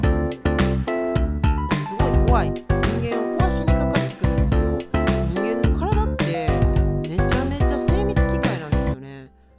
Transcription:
<<
  \new Staff \with { instrumentName = "Tine electric piano" } { \time 4/4 \key d \dorian \tempo 4 = 107 << { r2 r8 a''16 b''16 c'''16 a''8 r16 | r1 | r2 r8. c''16 d''16 f''8 r16 | r1 | } \\ { <c' f' a' d''>8 r16 <c' f' a' d''>8 r16 <c' f' a' e''>8. r4 r16 <b f' g' dis''>8~ | <b f' g' dis''>8 r16 <b f' g' cis''>8 r16 <b f' g' dis''>8 <c' e' b' d''>8 <c' e' b' e''>8. r16 <c' e' b' d''>16 r16 | <c' f' a' d''>8 r16 <c' f' a' e''>8 r16 <c' f' a' d''>8. r4 r16 <b f' g' dis''>8~ | <b f' g' dis''>8 r16 <b f' g' cis''>8 r16 <b f' g' dis''>8 <c' e' b' d''>8 <c' e' b' d''>8. r16 <c' e' b' d''>16 r16 | } >> }
  \new Staff \with { instrumentName = "Slap bass" } { \clef bass \time 4/4 \key d \dorian d,8 r16 d,16 c,8 r8 d,8 d,8 d16 r16 g,,16 fis,,16 | g,,8 r16 g,,16 f,,8 r8 c,8 c,8 c16 r16 c,16 cis,16 | d,8 r16 d,16 c,8 r8 d,8 d,8 d16 r16 g,,16 fis,,16 | g,,8 r16 g,,16 f,,8 r8 c,8 c,8 c16 r16 c,16 cis,16 | }
  \new DrumStaff \with { instrumentName = "Drums" } \drummode { \time 4/4 <hh bd>8 hh8 <hc hh sn>8 hh8 <hh bd>8 <hh bd>8 <hc hh sn>8 hho16 bd16 | <hh bd>8 hh8 <hc hh sn>8 hh8 <hh bd>8 <hh bd>8 <hc hh sn>16 hh16 <hho bd>16 bd16 | <hh bd>8 hh8 <hc hh sn>8 hh8 <hh bd>8 <hh bd>8 <hc hh sn>8 hho16 bd16 | <hh bd>8 hh8 <hc hh sn>8 <hh bd>8 <hh bd>8 <hh bd>8 <hc hh sn>8 <hho bd>8 | }
>>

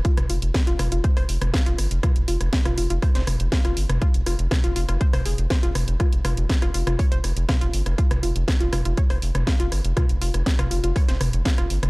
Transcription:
<<
  \new Staff \with { instrumentName = "Synth arpeggio sound" } { \time 4/4 \key c \phrygian \tempo 4 = 121 f'16 r16 f'16 r8 f'16 f'16 f'16 c''16 c''16 r8 f''16 f'16 r8 | f'16 r16 f'16 r8 f'16 f'16 f'16 c''16 c''16 r8 f''16 f'16 r8 | f'16 r16 f'16 r8 f'16 f'16 f'16 c''16 c''16 aes'16 r16 c''16 f'16 r8 | f'16 r16 f'16 r8 f'16 f'16 f'16 des''16 c''16 r8 f''16 f'16 r8 |
f'16 r16 f'16 r8 f'16 f'16 f'16 des''16 c''16 r8 f''16 f'16 r8 | f'16 r16 f'16 r8 f'16 f'16 f'16 des''16 c''16 r8 f''16 f'16 r8 | }
  \new Staff \with { instrumentName = "Analog synth bass" } { \clef bass \time 4/4 \key c \phrygian r16 f,,16 f,,16 f,,16 r16 f,,16 f,,16 f,,16 r16 f,,16 f,,16 f,,16 r16 f,,16 g,,16 f,,16 | r16 f,,16 f,,16 f,,16 r16 f,,16 f,,16 f,,16 r16 f,,16 f,,16 f,,16 r16 f,,16 g,,16 f,,16 | r16 f,,16 f,,16 f,,16 r16 f,,16 f,,16 f,,16 r16 f,,16 f,,16 f,,16 r16 f,,16 f,,16 f,,16 | r16 f,,16 f,,16 f,,16 r16 f,,16 f,,16 f,,16 r16 f,,16 f,,16 f,,16 r16 f,,16 g,,16 f,,16 |
r16 f,,16 f,,16 f,,16 r16 f,,16 f,,16 f,,16 r16 f,,16 f,,16 f,,16 r16 f,,16 g,,16 f,,16 | r16 f,,16 f,,16 f,,16 r16 f,,16 f,,16 f,,16 r16 f,,16 f,,16 f,,16 r16 f,,16 g,,16 f,,16 | }
  \new DrumStaff \with { instrumentName = "Drums" } \drummode { \time 4/4 <hh bd>16 <hh ss toml>16 hho16 hh16 <hh bd ss sn>16 hh16 <hho ss toml>16 hh16 <hh bd>16 <hho ss>16 hho16 <hh ss toml>16 <hh bd sn>16 hh16 <hho ss>16 hh16 | <hh bd ss toml>16 hh16 hho16 <hh ss>16 <hh bd sn>16 <hh ss toml>16 hho16 hh16 <hho bd ss>16 <hh sn>16 <hho ss toml>16 hh16 <hh bd sn>16 <hh ss>16 hho16 <hh ss toml>16 | <hh bd>16 hh16 <hho ss>16 hh16 <hh bd ss sn toml>16 hh16 hho16 <hh ss>16 <hh bd>16 <hho ss toml>16 hho16 hh16 <hh bd ss sn>16 hh16 <hho ss toml>16 hh16 | <hh bd ss>16 hh16 <hho ss toml>16 hh16 <hh bd sn>16 <hh ss>16 hho16 <hh ss toml>16 <hho bd>16 hh16 <hho ss>16 hh16 <hh bd ss sn toml>16 hh16 hho16 <hh ss>16 |
<hh bd>16 <hh ss toml>16 hho16 hh16 <hh bd ss sn>16 hh16 <hho ss toml>16 hh16 <hh bd>16 <hho ss>16 hho16 <hh ss toml>16 <hh bd sn>16 hh16 <hho ss>16 hh16 | <hh bd ss toml>16 hh16 hho16 <hh ss>16 <hh bd sn>16 <hh ss toml>16 hho16 hh16 <hho bd ss>16 <hh sn>16 <hho ss toml>16 hh16 <hh bd sn>16 <hh ss>16 hho16 <hh ss toml>16 | }
>>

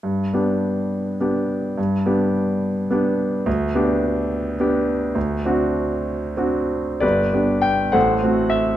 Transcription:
\new Staff \with { instrumentName = "Grand piano" } { \time 6/8 \key g \major \tempo 4. = 70 << { r2. | r2. | r2. | r2. |
<g' b' d''>4 g''8 <a' c'' fis''>4 e''8 | } \\ { g,8 <b d' g'>4. <b d' g'>4 | g,8 <b d' g'>4. <b d' g'>4 | d,8 <b d' g'>4. <b d' g'>4 | d,8 <c' d' fis'>4. <c' d' fis'>4 |
g,,8 <b d' g'>4 a,,8 <a c' fis'>4 | } >> }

